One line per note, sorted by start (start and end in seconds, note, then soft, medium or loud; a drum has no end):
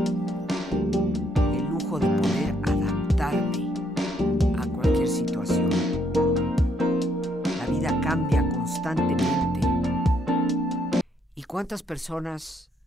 0.00 0.44 F3 loud
0.00 0.44 G3 medium
0.00 0.44 A#3 medium
0.00 0.45 D4 medium
0.00 0.45 G4 loud
0.06 closed hi-hat medium
0.27 muted clean electric guitar stroke soft
0.27 closed hi-hat medium
0.49 0.82 D4 medium
0.49 0.82 F4 medium
0.49 0.82 G4 medium
0.49 0.83 A#4 medium
0.49 snare loud
0.49 closed hi-hat medium
0.71 1.25 D2 medium
0.71 0.89 F3 medium
0.71 0.90 G3 medium
0.71 0.90 A#3 medium
0.71 0.90 D4 medium
0.71 0.90 G4 medium
0.71 closed hi-hat soft
0.92 1.31 F3 medium
0.92 1.31 G3 medium
0.92 1.31 A#3 medium
0.92 1.31 D4 medium
0.92 1.32 G4 medium
0.92 closed hi-hat loud
1.14 muted clean electric guitar stroke soft
1.14 closed hi-hat medium
1.35 1.51 G1 loud
1.35 1.96 F3 medium
1.35 1.96 G3 medium
1.35 1.97 A#3 medium
1.35 1.69 D4 loud
1.35 1.97 D4 medium
1.35 1.69 F4 loud
1.35 1.69 G4 loud
1.35 1.97 G4 loud
1.35 1.69 A#4 loud
1.35 kick loud
1.35 closed hi-hat medium
1.59 closed hi-hat soft
1.80 closed hi-hat loud
2.01 2.31 G2 medium
2.01 2.61 F3 loud
2.01 2.61 G3 medium
2.01 2.62 A#3 medium
2.01 2.45 D4 medium
2.01 2.62 D4 medium
2.01 2.45 F4 medium
2.01 2.45 G4 medium
2.01 2.62 G4 loud
2.01 2.46 A#4 loud
2.01 closed hi-hat medium
2.24 snare loud
2.24 closed hi-hat medium
2.45 2.99 G1 medium
2.45 closed hi-hat soft
2.66 3.27 F3 medium
2.66 3.27 G3 medium
2.66 3.27 A#3 medium
2.66 3.27 D4 medium
2.66 3.27 G4 loud
2.66 kick medium
2.66 closed hi-hat medium
2.88 3.10 D4 medium
2.88 3.10 F4 medium
2.88 3.10 G4 medium
2.88 3.11 A#4 medium
2.88 closed hi-hat medium
3.10 kick loud
3.10 closed hi-hat medium
3.31 3.92 F3 loud
3.31 3.92 G3 medium
3.31 3.92 A#3 medium
3.31 3.53 D4 loud
3.31 3.92 D4 medium
3.31 3.54 F4 loud
3.31 3.54 G4 loud
3.31 3.92 G4 loud
3.31 3.54 A#4 loud
3.31 closed hi-hat soft
3.54 closed hi-hat medium
3.75 muted clean electric guitar stroke soft
3.75 closed hi-hat medium
3.96 4.30 D4 medium
3.96 4.30 F4 medium
3.96 4.30 G4 medium
3.96 4.30 A#4 loud
3.96 snare loud
3.96 closed hi-hat medium
4.19 4.73 D2 medium
4.19 4.37 F3 medium
4.19 4.37 G3 medium
4.19 4.38 A#3 medium
4.19 4.38 D4 medium
4.19 4.38 G4 medium
4.19 closed hi-hat soft
4.40 4.79 F3 medium
4.40 4.79 G3 medium
4.40 4.79 A#3 medium
4.40 4.79 D4 medium
4.40 4.80 G4 medium
4.40 kick loud
4.40 closed hi-hat loud
4.62 muted clean electric guitar stroke soft
4.62 closed hi-hat medium
4.83 4.99 F1 loud
4.83 5.44 F3 medium
4.83 5.44 A#3 medium
4.83 5.16 C4 loud
4.83 5.44 C4 medium
4.83 5.17 D#4 loud
4.83 5.45 D#4 medium
4.83 5.17 F4 loud
4.83 5.17 A#4 loud
4.83 5.45 A#4 loud
4.83 kick loud
4.83 closed hi-hat medium
5.06 closed hi-hat soft
5.28 closed hi-hat loud
5.49 5.79 F2 medium
5.49 6.09 F3 loud
5.49 6.09 A#3 medium
5.49 5.93 C4 medium
5.49 6.09 C4 medium
5.49 5.93 D#4 medium
5.49 6.10 D#4 medium
5.49 5.93 F4 medium
5.49 6.10 A#4 loud
5.49 5.93 A#4 loud
5.49 closed hi-hat medium
5.71 snare loud
5.71 closed hi-hat medium
5.93 6.47 F1 medium
5.93 closed hi-hat soft
6.14 6.74 F3 medium
6.14 6.75 A#3 medium
6.14 6.75 C4 medium
6.14 6.75 D#4 medium
6.14 6.75 A#4 loud
6.14 closed hi-hat medium
6.36 6.58 C4 medium
6.36 6.58 D#4 medium
6.36 6.58 F4 medium
6.36 6.59 A#4 medium
6.36 closed hi-hat medium
6.58 kick loud
6.58 closed hi-hat medium
6.79 7.40 F3 loud
6.79 7.40 A#3 medium
6.79 7.01 C4 loud
6.79 7.40 C4 medium
6.79 7.01 D#4 loud
6.79 7.40 D#4 medium
6.79 7.02 F4 loud
6.79 7.40 A#4 loud
6.79 7.02 C5 loud
6.79 closed hi-hat soft
7.02 closed hi-hat loud
7.23 muted clean electric guitar stroke soft
7.23 closed hi-hat medium
7.44 7.77 C4 medium
7.44 7.78 D#4 medium
7.44 7.78 F4 medium
7.44 7.78 A#4 loud
7.44 snare loud
7.44 closed hi-hat medium
7.66 8.21 F1 medium
7.66 7.85 F3 medium
7.66 7.85 A#3 medium
7.66 7.85 C4 medium
7.66 7.86 D#4 medium
7.66 7.86 A#4 medium
7.66 closed hi-hat soft
7.87 8.27 F3 medium
7.87 8.27 A#3 medium
7.87 8.75 C4 loud
7.87 8.27 C4 medium
7.87 8.75 D4 medium
7.87 8.27 D4 medium
7.87 8.76 A4 medium
7.87 8.76 A#4 loud
7.87 8.27 A5 medium
7.87 closed hi-hat loud
8.11 closed hi-hat medium
8.31 8.47 F1 loud
8.31 8.92 F3 medium
8.31 8.92 A#3 medium
8.31 8.92 C4 medium
8.31 8.92 D4 medium
8.31 8.93 A5 loud
8.31 kick loud
8.31 closed hi-hat soft
8.54 closed hi-hat soft
8.75 closed hi-hat medium
8.96 9.27 F2 medium
8.96 9.57 F3 loud
8.96 9.57 A#3 medium
8.96 9.40 C4 medium
8.96 9.57 C4 loud
8.96 9.41 D4 medium
8.96 9.58 D4 medium
8.96 9.41 A4 medium
8.96 9.41 C5 loud
8.96 9.58 A5 loud
8.96 closed hi-hat soft
9.19 snare loud
9.19 closed hi-hat medium
9.41 9.95 F1 medium
9.41 closed hi-hat soft
9.62 10.22 F3 loud
9.62 10.22 A#3 medium
9.62 10.23 C4 medium
9.62 10.23 D4 medium
9.62 10.23 A5 loud
9.62 kick medium
9.62 closed hi-hat medium
9.83 10.05 C4 medium
9.83 10.06 D4 medium
9.83 10.06 A4 medium
9.83 10.06 A#4 medium
9.83 closed hi-hat medium
10.06 kick loud
10.06 closed hi-hat medium
10.27 10.87 F3 loud
10.27 10.88 A#3 medium
10.27 10.49 C4 loud
10.27 10.88 C4 medium
10.27 10.49 D4 loud
10.27 10.88 D4 medium
10.27 10.50 A4 loud
10.27 10.50 A#4 loud
10.27 10.88 A5 loud
10.27 closed hi-hat soft
10.49 closed hi-hat medium
10.70 muted clean electric guitar stroke soft
10.70 closed hi-hat medium
10.92 11.01 F3 loud
10.92 11.01 A#3 medium
10.92 11.01 C4 medium
10.92 11.01 D4 medium
10.92 11.01 A4 medium
10.92 11.01 C5 loud
10.92 snare loud
10.92 closed hi-hat medium